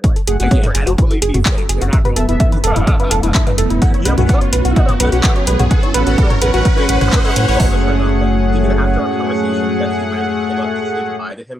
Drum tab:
HH |xxxxxxxxxxxxxxxx|xxxxxxxxxxxxxxxx|xxxxxxxxxxxxxxxx|xxxxxxxxxxxxxxxx|
CP |------------x---|------------x---|------------x---|------------x---|
T2 |-----o-----o----|-o-----o-----o--|---o-----o-----o|-----o-----o----|
BD |o---o---o---o---|o---o---o---o---|o---o---o---o---|o---o---o---o---|

HH |o---------------|----------------|
CP |----------------|----------------|
T2 |----------------|----------------|
BD |o---------------|----------------|